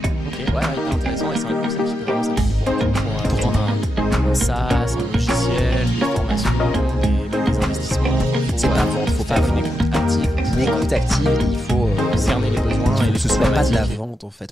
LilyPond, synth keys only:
\new Staff \with { instrumentName = "Synth keys" } { \time 4/4 \key aes \major \tempo 4 = 103 << { r1 | r1 | r2. bes''8 aes''8 | r1 |
r1 | r1 | } \\ { r4 <ees' g'>16 <bes ees' g'>16 r8 <bes ees' g'>16 r16 <bes ees' g'>16 r16 <bes ees' g'>16 r16 <bes ees' g'>8 | r8 <c' ees' aes' c''>8 r8 <c' ees' aes' c''>8 r8. <c' ees' aes' c''>8 r8. | <des' f' bes' des''>8 r8 <des' f' bes' des''>8 r8. <des' f' bes' des''>8 r8 <des' f' bes' ees''>16 <c' ees' aes' c''>8~ | <c' ees' aes' c''>16 r16 <c' ees' aes' c''>8 r8 <c' ees' aes' c''>8 r8. <c' ees' aes' c''>8 r8. |
<bes ees' g' bes'>8 r8 <bes ees' g' bes'>8 r8. <bes ees' g' bes'>8 r8 <bes ees' g' bes'>8 r16 | r8 <c' ees' aes' c''>8 r8 <c' ees' aes' ees''>8 r8. <c' ees' aes' c''>8 r8. | } >> }